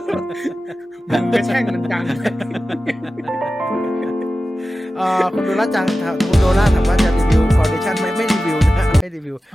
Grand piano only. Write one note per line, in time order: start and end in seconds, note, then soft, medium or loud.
1.10 2.14 A#2 medium
1.10 2.14 A#3 medium
1.10 2.15 C4 medium
1.10 2.15 F4 medium
1.14 2.16 F5 medium
3.28 3.40 C5 medium
3.28 3.40 A5 medium
3.41 3.59 D5 medium
3.41 3.59 A#5 medium
3.60 3.91 E5 medium
3.60 3.90 C6 medium
3.70 4.74 A3 medium
3.70 4.75 C4 medium
3.74 4.76 F4 medium
5.33 6.13 A3 medium
5.33 6.14 C4 medium
5.37 6.15 D4 medium
6.31 6.59 F3 medium
6.31 6.60 C4 medium
6.31 6.60 D4 medium
6.31 6.61 G4 medium
6.35 6.61 A4 medium
6.64 7.68 F3 medium
6.64 7.69 C4 medium
6.64 7.69 D4 medium
6.64 7.70 G4 medium
6.69 7.70 A4 medium
8.92 9.01 F3 medium
8.92 9.01 C4 medium
8.92 9.01 D4 medium
8.92 9.01 G4 medium
8.96 9.01 A4 medium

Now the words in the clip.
มึงก็แช่งมันจังเลยเอ่อ คุณโดล่าจังถามคุณโดล่าถามว่าจะรีวิวฟ u วเดชันไหมไม่รีวิวนะ ไม่รีวิว